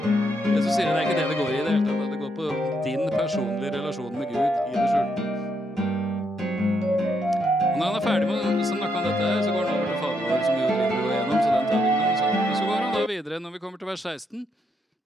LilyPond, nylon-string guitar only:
\new Staff \with { instrumentName = "Nylon-string guitar" } { \time 4/4 \key c \phrygian \tempo 4 = 147 << { <aes des' f'>8 r8 <aes des' f'>8 r8 <des' g' c''>8 <des' g' c''>4 <c' g' bes'>8~ | <c' g' bes'>8 <c' g' bes'>4. <c' g' bes'>4. <ces' f'>8~ | <ces' f'>4 <b f' aes'>4. <b f' aes'>4 <g bes ees'>8~ | <g bes ees'>8 <g bes ees'>4. <g bes ees'>4 r8 <ges c' ees'>8~ |
<ges c' ees'>4 <ges c' ees'>4 r8 <ges c' ees'>4 <aes c' f'>8~ | <aes c' f'>8 <aes c' f'>4. <aes c' f'>4. <f c' fes'>8~ | <f c' fes'>4 <f c' e'>8 r8 <b f' a'>8 <b f' a'>4 <a d' fes'>8~ | <a d' fes'>8 <a d' e'>4. <a d' e'>4. <des' aes' c''>8 | } \\ { bes,2 ees2 | aes2 ees2 | g2 d2 | c2 g,2 |
aes,2 ees2 | des2 aes,2 | d2 g2 | c2 g2 | } >> }